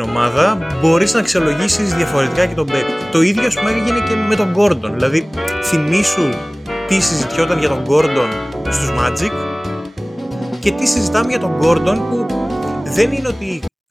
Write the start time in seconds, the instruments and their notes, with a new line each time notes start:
0.04 upright bass D2, steel-string acoustic guitar D3 F#3 C#4 E4, saxophone section F#3 C#4 E4 A4, kick, ride
0.37 upright bass A2, steel-string acoustic guitar D3 F#3 C#4 E4, kick, hi-hat pedal, ride
0.57 saxophone section G3 C#4 E4 B4, kick
0.69 upright bass E2, steel-string acoustic guitar D3 F#3 C#4 E4, saxophone section A3 E4 F#4 C#5, kick, ride
0.90 grand piano D3 F#3 A3 C#4 E4
1.02 upright bass D2, steel-string acoustic guitar D3 F#3 C#4 E4, kick, hi-hat pedal, ride
1.23 snare, ride
1.35 upright bass C#2, steel-string acoustic guitar C#3 F#3 B3 E4, saxophone section G#3 D#4 E4 B4, kick, ride
1.56 saxophone section F#3 B3 D#4 A#4, muted upright bass stroke
1.68 upright bass E2, steel-string acoustic guitar C#3 F#3 B3 E4, saxophone section E3 B3 D#4 G#4, kick, hi-hat pedal, ride
1.89 saxophone section E3 A#3 C4 F#4, kick, ride
2.00 upright bass C2, steel-string acoustic guitar C3 F#3 A#3 E4
2.13 snare
2.21 grand piano E3 G3 A#3 C4 F#4, muted upright bass stroke, snare
2.34 upright bass A1, steel-string acoustic guitar C3 F#3 A#3 E4, kick, hi-hat pedal, ride
2.67 upright bass B1, steel-string acoustic guitar B2 F#3 A3 D4, grand piano D3 F#3 A3 B3 F#4, saxophone section F#3 B3 D4 A4, kick, ride
2.89 muted upright bass stroke, snare
3.00 upright bass G1, steel-string acoustic guitar B2 F#3 A3 D4, kick, hi-hat pedal, ride
3.21 snare, ride
3.34 upright bass F#1, steel-string acoustic guitar B2 F#3 A3 D4, saxophone section A3 D4 F#4 B4, kick, ride
3.56 saxophone section B3 F#4 A4 D5
3.68 upright bass D2, steel-string acoustic guitar B2 F#3 A3 D4, grand piano D3 F#3 A3 B3 C#4, kick, hi-hat pedal, ride
3.88 saxophone section C4 F#4 A4 E5, kick, ride
4.00 upright bass F#2, steel-string acoustic guitar F#2 E3 A3 C4, grand piano E3 F#3 A3 C4 F#4
4.34 steel-string acoustic guitar F#2 E3 A3 C4, upright bass A2, kick, hi-hat pedal, ride
4.55 ride
4.67 upright bass F2, steel-string acoustic guitar F2 D#3 A3 D4, kick, ride
4.88 grand piano D#3 G3 A3 D4 G4
5.00 steel-string acoustic guitar F2 D#3 A3 D4, upright bass A2, kick, hi-hat pedal, ride
5.20 muted upright bass stroke, ride
5.33 upright bass E2, steel-string acoustic guitar E3 A3 D4 G4, saxophone section G3 D4 F#4 B4, kick, snare, ride
5.54 kick
5.66 upright bass F#2, steel-string acoustic guitar E3 A3 D4 G4, kick, hi-hat pedal, ride
5.87 saxophone section A3 D4 F#4 C#5, snare, ride
5.99 upright bass E2, steel-string acoustic guitar E3 A3 D4 G4, saxophone section B3 F#4 G4 D5, kick, ride
6.20 grand piano E3 G3 A3 D4 F#4, snare
6.32 upright bass D2, steel-string acoustic guitar E3 A3 D4 G4, kick, hi-hat pedal, ride
6.53 ride
6.65 upright bass G1, steel-string acoustic guitar G2 F3 A#3 D4, saxophone section G3 D4 F4 A#4, kick, ride
6.88 saxophone section F3 A#3 D4 A4
6.98 upright bass A#1, steel-string acoustic guitar G2 F3 A#3 D4, grand piano F3 G3 A#3 D4 G4, saxophone section F3 A#3 D4 G4, kick, hi-hat pedal, ride
7.20 saxophone section G3 A#3 D4 E4, snare, ride
7.31 upright bass C2, steel-string acoustic guitar C3 E3 A#3 D4
7.52 grand piano D3 G3 A#3 C4 D4
7.65 upright bass E2, steel-string acoustic guitar C3 E3 A#3 D4, kick, hi-hat pedal, ride
7.86 ride
7.99 upright bass D2, steel-string acoustic guitar D3 F#3 C#4 E4, saxophone section F#3 C#4 E4 A4, kick, ride
8.19 muted upright bass stroke, snare
8.31 upright bass B1, steel-string acoustic guitar D3 F#3 C#4 E4, kick, hi-hat pedal, ride
8.52 grand piano D3 F#3 A3 C#4 E4, ride
8.65 upright bass C#2, steel-string acoustic guitar D3 F#3 C#4 E4, saxophone section G3 C#4 E4 B4, kick, ride
8.86 saxophone section A3 E4 F#4 C#5
8.98 upright bass E2, steel-string acoustic guitar D3 F#3 C#4 E4, hi-hat pedal, ride
9.19 saxophone section A3 E4 F#4 D5, kick, ride
9.31 upright bass F#2, steel-string acoustic guitar D3 F#3 C#4 E4, grand piano D3 F#3 A3 C#4 E4
9.64 upright bass G#2, steel-string acoustic guitar D3 F#3 C#4 E4, kick, hi-hat pedal, ride
9.85 muted upright bass stroke, ride
9.97 upright bass A2, steel-string acoustic guitar A2 G3 B3 C#4, grand piano E3 A3 B3 C#4 F#4, kick, ride
10.18 trombone section E3 G3 B3 C#4, snare
10.31 steel-string acoustic guitar A2 G3 B3 C#4, upright bass B2, hi-hat pedal
10.41 snare
10.52 snare
10.62 upright bass D2, steel-string acoustic guitar D3 F#3 B3 E4, trombone section F#3 A3 B3 D4, kick, crash
10.96 upright bass E2, steel-string acoustic guitar D3 F#3 B3 E4, hi-hat pedal, ride
11.17 grand piano E3 A3 B3 D4 F#4, ride
11.28 upright bass F#2, steel-string acoustic guitar D3 F#3 B3 E4, trombone section E3 A3 B3 F#4, kick
11.63 upright bass F#1, steel-string acoustic guitar D3 F#3 B3 E4, kick, hi-hat pedal, ride
11.94 upright bass A1, trombone section E3 B3 C4 G4, steel-string acoustic guitar A3 C4 G4 B4, kick, ride
12.14 trombone section D3 G3 B3 F#4
12.27 upright bass G1, trombone section G3 B3 C4 E4, steel-string acoustic guitar A3 C4 G4, kick, hi-hat pedal, ride
12.31 steel-string acoustic guitar B4
12.47 trombone section D3 A3 C4 F#4, snare, ride
12.62 upright bass F#1, steel-string acoustic guitar D3 A3 C4 F#4, grand piano F#3 A3 C4 D4 A4, kick, ride
12.82 trombone section F#3 A3 C4 D4
12.95 upright bass A1, steel-string acoustic guitar D3 A3 C4 F#4, kick, hi-hat pedal, ride
13.17 snare, ride
13.27 upright bass D2, steel-string acoustic guitar G3 B3 E4 A4, kick, ride
13.50 muted upright bass stroke, snare
13.62 upright bass E2, steel-string acoustic guitar G3 B3 E4 A4, kick, hi-hat pedal, ride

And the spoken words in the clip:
ομάδα μπορείς να αξιολογήσεις διαφορετικά και τον παίκτη. Το ίδιο, ας πούμε, έγινε και με τον Gordon. Δηλαδή, θυμήσου τι συζητιόταν για τον Gordon στους Magic και τι συζητάμε για τον Gordon που δεν είναι ότι